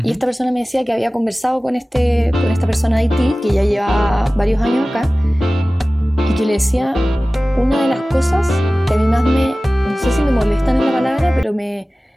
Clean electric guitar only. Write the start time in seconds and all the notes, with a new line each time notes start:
2.33 F3 C4 D4 A4
3.11 F3 C4 D4 A4
3.87 G3 C4 E4 A#4
4.65 G3 C4 E4 A#4
4.85 G3 C4 E4 A#4
5.41 A3 C4 F4 A4
6.18 A3 C4 F4 A4
6.95 G3 C4 E4 A#4
7.72 G3 C4 E4 A#4
7.92 muted clean electric guitar stroke
8.49 A3 C4 F4 A4
9.25 A3 C4 F4 A4
9.46 muted clean electric guitar stroke
10.03 G3 C4 E4 A#4
10.23 muted clean electric guitar stroke
10.80 G3 C4 E4 A#4
11.00 muted clean electric guitar stroke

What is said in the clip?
Y esta persona me decía que había conversado con, este, con esta persona de Haití, que ya lleva varios años acá, y que le decía, una de las cosas que a mí más me, no sé si me molestan en la palabra, pero me,